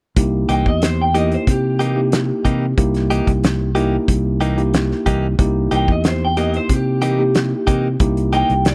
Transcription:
0.16 0.45 C2 loud
0.16 1.08 A#3 medium
0.16 1.08 D#4 medium
0.16 1.08 E4 medium
0.16 1.08 G4 medium
0.16 kick loud
0.16 closed hi-hat medium
0.49 0.63 C2 medium
0.49 0.70 E3 medium
0.49 0.70 A#3 medium
0.49 0.69 D#4 medium
0.49 0.69 G4 medium
0.49 0.67 G5 medium
0.49 closed hi-hat medium
0.66 1.36 E2 medium
0.66 0.83 D#5 medium
0.66 kick medium
0.82 0.99 C5 medium
0.82 snare loud
0.82 closed hi-hat medium
1.01 1.16 G5 medium
1.14 1.35 E3 soft
1.14 1.91 A#3 medium
1.14 1.35 A#3 medium
1.14 1.91 D#4 medium
1.14 1.35 D#4 medium
1.14 1.91 E4 medium
1.14 1.35 G4 medium
1.14 1.91 G4 medium
1.14 1.33 D#5 medium
1.14 closed hi-hat medium
1.32 1.48 C5 medium
1.32 closed hi-hat soft
1.47 2.31 C3 medium
1.47 2.75 G4 medium
1.47 kick medium
1.47 closed hi-hat medium
1.79 2.01 E3 soft
1.79 2.00 A#3 medium
1.79 2.00 D#4 medium
1.79 2.00 G4 medium
1.79 closed hi-hat medium
1.96 2.73 A#3 medium
1.96 2.72 D#4 medium
1.96 2.72 E4 medium
1.96 2.72 G4 medium
2.12 snare loud
2.12 closed hi-hat medium
2.45 2.73 C3 medium
2.45 2.66 E3 medium
2.45 2.65 A#3 medium
2.45 2.65 D#4 medium
2.45 2.65 G4 medium
2.45 kick medium
2.45 closed hi-hat medium
2.77 3.20 C2 medium
2.77 3.69 A#3 medium
2.77 3.70 D#4 medium
2.77 3.70 E4 medium
2.77 3.70 G4 medium
2.77 kick loud
2.77 closed hi-hat medium
2.94 snare soft
2.94 closed hi-hat soft
3.10 3.31 E3 medium
3.10 3.31 A#3 medium
3.10 3.31 D#4 medium
3.10 3.30 G4 medium
3.10 closed hi-hat medium
3.27 3.97 C2 medium
3.27 kick medium
3.27 closed hi-hat soft
3.44 snare loud
3.44 closed hi-hat medium
3.75 3.96 E3 medium
3.75 4.52 A#3 medium
3.75 3.96 A#3 medium
3.75 4.52 D#4 medium
3.75 3.96 D#4 medium
3.75 4.52 E4 medium
3.75 3.95 G4 medium
3.75 4.52 G4 medium
3.75 closed hi-hat medium
4.08 4.92 C2 medium
4.08 kick medium
4.08 closed hi-hat medium
4.41 4.62 E3 medium
4.41 4.61 A#3 medium
4.41 4.61 D#4 medium
4.41 4.61 G4 medium
4.41 closed hi-hat soft
4.57 5.34 A#3 medium
4.57 5.34 D#4 medium
4.57 5.34 E4 medium
4.57 5.34 G4 medium
4.57 closed hi-hat soft
4.74 snare loud
4.74 closed hi-hat medium
4.91 snare soft
5.06 5.34 C2 medium
5.06 5.27 E3 medium
5.06 5.27 A#3 medium
5.06 5.27 D#4 medium
5.06 5.26 G4 medium
5.06 kick medium
5.06 closed hi-hat medium
5.39 5.67 C2 loud
5.39 6.31 A#3 medium
5.39 6.31 D#4 medium
5.39 6.31 E4 medium
5.39 6.31 G4 medium
5.39 kick loud
5.39 closed hi-hat medium
5.71 5.86 C2 medium
5.71 5.92 E3 medium
5.71 5.92 A#3 medium
5.71 5.92 D#4 medium
5.71 5.92 G4 medium
5.71 5.90 G5 medium
5.71 closed hi-hat medium
5.88 6.58 E2 medium
5.88 6.06 D#5 medium
5.88 kick medium
6.04 6.22 C5 medium
6.04 snare loud
6.04 closed hi-hat medium
6.25 6.38 G5 medium
6.37 6.58 E3 medium
6.37 7.14 A#3 medium
6.37 6.58 A#3 medium
6.37 7.14 D#4 medium
6.37 6.57 D#4 medium
6.37 7.14 E4 medium
6.37 6.57 G4 medium
6.37 7.14 G4 medium
6.37 6.55 D#5 medium
6.37 closed hi-hat medium
6.54 6.71 C5 medium
6.54 closed hi-hat soft
6.69 7.53 C3 loud
6.69 kick medium
6.69 closed hi-hat medium
6.73 7.98 G4 medium
7.02 7.23 E3 medium
7.02 7.23 A#3 medium
7.02 7.22 D#4 medium
7.02 7.22 G4 medium
7.02 closed hi-hat medium
7.19 7.95 A#3 medium
7.19 7.95 D#4 medium
7.19 7.95 E4 medium
7.19 7.95 G4 medium
7.35 snare loud
7.35 closed hi-hat medium
7.67 7.96 C3 medium
7.67 7.88 E3 medium
7.67 7.88 A#3 medium
7.67 7.88 D#4 medium
7.67 7.87 G4 medium
7.67 kick medium
7.67 closed hi-hat medium
8.00 8.43 C2 medium
8.00 8.74 A#3 medium
8.00 8.74 D#4 medium
8.00 8.74 E4 medium
8.00 8.74 G4 medium
8.00 kick loud
8.00 closed hi-hat medium
8.17 closed hi-hat soft
8.33 8.54 E3 medium
8.33 8.53 A#3 medium
8.33 8.53 D#4 medium
8.33 8.53 G4 medium
8.33 8.66 G5 medium
8.33 closed hi-hat medium
8.50 8.74 C2 medium
8.50 closed hi-hat soft
8.65 8.74 D5 medium
8.65 snare loud
8.65 closed hi-hat medium

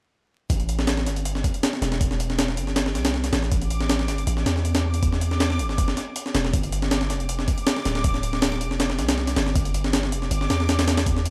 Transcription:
0.50 1.08 A1 medium
0.50 11.30 D6 medium
0.50 kick loud
0.50 closed hi-hat medium
0.60 closed hi-hat soft
0.69 closed hi-hat medium
0.79 snare medium
0.87 snare loud
0.87 closed hi-hat medium
0.97 snare soft
1.06 1.43 G1 medium
1.06 snare soft
1.06 closed hi-hat medium
1.16 closed hi-hat soft
1.25 closed hi-hat medium
1.35 snare soft
1.44 kick medium
1.44 closed hi-hat medium
1.54 closed hi-hat soft
1.63 snare loud
1.63 closed hi-hat medium
1.73 snare soft
1.82 2.59 E1 medium
1.82 snare medium
1.82 closed hi-hat medium
1.92 snare medium
2.01 kick loud
2.01 closed hi-hat medium
2.11 snare soft
2.20 closed hi-hat medium
2.30 snare soft
2.39 snare loud
2.39 closed hi-hat medium
2.48 snare soft
2.57 2.96 G1 medium
2.57 closed hi-hat medium
2.67 snare soft
2.76 snare loud
2.76 closed hi-hat medium
2.86 snare soft
2.95 3.31 C2 medium
2.95 snare soft
2.95 closed hi-hat medium
3.05 snare loud
3.05 closed hi-hat medium
3.14 snare soft
3.24 snare soft
3.24 closed hi-hat medium
3.33 4.10 A1 loud
3.33 snare loud
3.33 closed hi-hat medium
3.42 snare soft
3.52 kick loud
3.52 closed hi-hat medium
3.62 closed hi-hat soft
3.70 closed hi-hat medium
3.81 snare medium
3.90 snare loud
3.90 closed hi-hat medium
3.99 snare soft
4.08 4.25 G1 medium
4.08 snare soft
4.08 closed hi-hat medium
4.18 closed hi-hat soft
4.27 4.44 A1 loud
4.27 closed hi-hat medium
4.37 snare soft
4.46 5.61 E2 medium
4.46 snare loud
4.46 closed hi-hat medium
4.56 snare soft
4.65 closed hi-hat medium
4.75 snare loud
4.75 closed hi-hat medium
4.94 closed hi-hat medium
5.03 kick loud
5.03 closed hi-hat medium
5.12 snare soft
5.21 closed hi-hat medium
5.31 snare soft
5.40 snare loud
5.40 closed hi-hat medium
5.50 snare soft
5.59 5.96 G1 medium
5.59 closed hi-hat medium
5.69 snare soft
5.78 kick loud
5.78 closed hi-hat medium
5.88 snare medium
5.97 snare soft
5.97 closed hi-hat medium
6.16 closed hi-hat medium
6.26 snare soft
6.35 6.52 E1 medium
6.35 snare loud
6.35 closed hi-hat medium
6.45 snare soft
6.53 7.12 G1 loud
6.53 kick loud
6.53 closed hi-hat medium
6.63 closed hi-hat soft
6.72 closed hi-hat medium
6.82 snare medium
6.91 snare loud
6.91 closed hi-hat medium
7.01 snare medium
7.10 7.46 F1 medium
7.10 snare soft
7.10 closed hi-hat medium
7.20 closed hi-hat soft
7.29 closed hi-hat medium
7.39 snare soft
7.48 kick medium
7.48 closed hi-hat medium
7.58 closed hi-hat soft
7.67 snare loud
7.67 closed hi-hat medium
7.76 snare soft
7.85 8.62 D1 medium
7.85 snare medium
7.85 closed hi-hat medium
7.95 snare medium
8.04 kick loud
8.04 closed hi-hat medium
8.14 snare soft
8.23 closed hi-hat medium
8.33 snare soft
8.42 snare loud
8.42 closed hi-hat medium
8.52 snare soft
8.61 9.00 F1 medium
8.61 closed hi-hat medium
8.71 snare soft
8.80 snare loud
8.80 closed hi-hat medium
8.90 snare soft
8.99 9.35 C2 medium
8.99 snare soft
8.99 closed hi-hat medium
9.09 snare loud
9.09 closed hi-hat medium
9.18 snare soft
9.27 snare soft
9.27 closed hi-hat medium
9.36 10.14 G1 medium
9.36 snare loud
9.36 closed hi-hat medium
9.46 snare soft
9.56 kick loud
9.56 closed hi-hat medium
9.65 closed hi-hat soft
9.74 closed hi-hat medium
9.84 snare medium
9.93 snare loud
9.93 closed hi-hat medium
10.03 snare soft
10.12 10.29 F1 medium
10.12 closed hi-hat medium
10.22 snare soft
10.31 10.48 G1 loud
10.31 closed hi-hat medium
10.41 snare soft
10.50 11.30 E2 medium
10.50 snare loud
10.50 closed hi-hat medium
10.60 snare soft
10.69 snare loud
10.69 closed hi-hat medium
10.79 snare loud
10.79 closed hi-hat medium
10.88 snare loud
10.88 closed hi-hat medium
10.97 snare loud
10.97 closed hi-hat medium
11.06 kick loud
11.06 closed hi-hat medium
11.16 snare soft
11.26 closed hi-hat medium

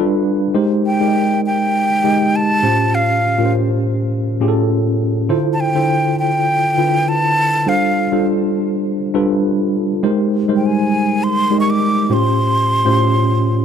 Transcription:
0.00 0.46 G3 medium
0.00 0.46 D4 medium
0.00 0.46 F4 medium
0.00 0.46 A4 medium
0.00 0.46 B4 loud
0.54 0.92 G#3 medium
0.54 0.92 D#4 medium
0.54 0.92 G4 medium
0.54 0.93 A#4 medium
0.54 0.93 C5 medium
0.86 1.41 G5 medium
1.00 1.87 G#3 medium
1.00 1.87 D#4 medium
1.00 1.87 G4 medium
1.00 1.87 A#4 medium
1.00 1.07 D5 medium
1.08 1.91 D#5 medium
1.46 2.37 G5 medium
2.04 2.63 G#3 medium
2.04 2.63 D#4 medium
2.04 2.62 G4 medium
2.04 2.63 A#4 medium
2.04 2.64 D#5 medium
2.36 2.96 A5 loud
2.62 3.25 A2 medium
2.62 3.25 C#4 medium
2.62 3.25 F4 medium
2.62 3.25 G4 medium
2.62 3.25 C5 medium
2.95 3.53 F5 medium
3.38 4.24 A2 medium
3.38 4.25 C#4 medium
3.38 4.25 F4 medium
3.38 4.25 G4 medium
3.38 3.45 A#4 medium
3.45 4.28 C5 medium
4.40 5.16 A2 medium
4.40 5.16 C#4 medium
4.40 5.16 F4 medium
4.40 5.17 G4 medium
4.40 4.48 G#4 medium
4.48 5.20 A4 medium
5.29 5.67 D3 medium
5.29 5.67 E4 medium
5.29 5.67 F4 medium
5.29 5.67 A4 medium
5.29 5.68 C5 medium
5.53 5.62 A5 medium
5.60 6.19 G5 medium
5.75 6.62 D3 medium
5.75 6.62 E4 medium
5.75 6.62 F4 medium
5.75 6.62 A4 medium
5.75 6.62 C5 medium
6.19 7.10 G5 loud
6.77 7.53 D3 medium
6.77 7.53 E4 medium
6.77 7.53 F4 medium
6.77 7.53 A4 medium
6.77 7.54 B4 medium
7.08 7.70 A5 loud
7.66 8.04 G3 medium
7.66 8.04 D4 medium
7.66 8.04 F4 medium
7.66 8.05 A4 medium
7.66 8.05 C5 medium
7.66 8.27 F5 loud
8.12 8.98 G3 medium
8.12 8.98 D4 medium
8.12 8.98 F4 medium
8.12 8.99 A4 medium
8.12 8.99 C5 medium
9.14 9.90 G3 medium
9.14 9.90 D4 medium
9.14 9.90 F4 medium
9.14 9.90 A4 medium
9.14 9.90 B4 medium
10.03 10.41 G#3 medium
10.03 10.41 D#4 medium
10.03 10.41 G4 medium
10.03 10.41 A#4 medium
10.03 10.41 C5 medium
10.48 11.35 G3 medium
10.48 11.35 G#3 medium
10.48 11.35 D#4 medium
10.48 11.35 A#4 medium
10.48 11.35 C5 medium
10.56 10.67 G5 medium
10.66 11.25 G#5 medium
11.23 11.60 C6 loud
11.50 12.10 G#3 medium
11.50 12.10 D#4 medium
11.50 12.09 G4 medium
11.50 12.11 A#4 medium
11.50 11.58 D5 medium
11.58 12.14 D#5 medium
11.58 11.72 C#6 medium
11.70 12.15 D6 medium
12.09 12.72 A2 medium
12.09 12.72 C#4 medium
12.09 12.72 F4 medium
12.09 12.72 G4 medium
12.09 12.72 C5 medium
12.09 13.64 C6 loud
12.85 13.64 A2 medium
12.85 13.64 C#4 medium
12.85 13.64 F4 medium
12.85 13.64 G4 medium
12.85 13.64 C5 loud

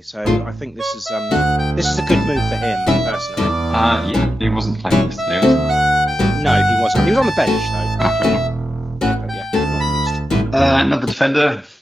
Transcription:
0.25 0.47 A1 medium
0.25 0.35 D3 medium
0.25 0.35 A3 medium
0.25 0.35 D4 medium
0.25 0.35 F4 medium
0.79 0.91 C#5 medium
1.06 1.32 E5 medium
1.31 2.05 D2 loud
1.31 1.40 D3 medium
1.31 1.40 A3 medium
1.31 1.40 D4 medium
1.31 1.40 F#4 medium
1.31 1.56 F#5 loud
1.59 1.70 G5 medium
1.85 1.90 F#5 medium
1.97 2.36 A5 medium
2.09 2.30 A1 medium
2.09 2.18 E3 medium
2.09 2.18 G3 loud
2.09 2.18 C#4 medium
2.09 2.18 E4 medium
2.35 2.56 A1 loud
2.35 2.62 G5 loud
2.62 2.85 F#5 medium
2.86 3.08 E1 medium
2.86 2.95 E3 loud
2.86 2.95 G3 medium
2.86 2.96 C#4 medium
2.86 2.96 E4 loud
2.86 3.11 E5 loud
3.13 4.10 D5 medium
3.37 4.10 E2 loud
3.37 3.46 B2 medium
3.37 3.46 D3 medium
3.37 3.46 G3 loud
3.37 3.46 B3 medium
3.37 3.46 E4 loud
4.14 4.36 B1 medium
4.14 4.23 E3 medium
4.14 4.23 G3 medium
4.14 4.23 C#4 medium
4.14 4.23 E4 loud
4.40 4.61 A1 loud
4.90 5.12 E1 medium
4.90 5.00 E3 loud
4.90 5.00 G3 loud
4.90 5.00 C#4 loud
4.90 5.00 E4 loud
4.90 5.03 C#5 medium
5.18 5.70 E5 medium
5.42 6.15 D2 medium
5.42 5.51 D3 medium
5.42 5.51 A3 medium
5.42 5.51 C4 loud
5.42 5.51 F#4 loud
5.69 6.04 F#5 loud
6.07 6.42 G5 loud
6.18 6.40 A1 loud
6.18 6.28 G3 medium
6.18 6.28 B3 loud
6.18 6.28 F#4 loud
6.43 6.65 G1 loud
6.43 6.92 F#5 loud
6.95 7.16 D2 loud
6.95 7.04 G3 medium
6.95 7.04 B3 loud
6.95 7.04 F#4 loud
6.95 7.19 G5 loud
7.21 7.45 G1 medium
7.21 7.94 A5 loud
7.46 8.19 A1 medium
7.46 7.55 E3 medium
7.46 7.55 A3 medium
7.46 7.55 C#4 medium
7.46 7.55 F#4 medium
7.99 8.46 E5 medium
8.23 8.97 E1 medium
8.23 8.32 E3 medium
8.23 8.32 A3 medium
8.23 8.33 C#4 medium
8.23 8.33 F#4 loud
9.01 9.23 A1 medium
9.01 9.10 E3 medium
9.01 9.10 A3 medium
9.01 9.10 C#4 medium
9.01 9.10 F#4 medium
9.01 9.14 F#5 medium
9.29 9.55 G5 medium
9.53 10.27 D2 medium
9.53 9.62 D3 medium
9.53 9.62 A3 medium
9.53 9.62 C#4 medium
9.53 9.62 F#4 medium
9.53 9.80 A5 loud
9.80 10.06 B5 loud
10.07 10.18 A5 medium
10.30 10.52 A1 loud
10.30 10.39 B2 medium
10.30 10.39 D3 loud
10.30 10.40 G3 medium
10.30 10.40 B3 medium
10.30 10.40 E4 medium
10.56 10.78 E2 loud
11.07 11.13 B1 medium
11.07 11.13 B2 medium
11.07 11.13 D3 medium
11.07 11.13 G3 medium
11.07 11.13 B3 loud
11.07 11.13 E4 loud
11.07 11.13 E5 medium

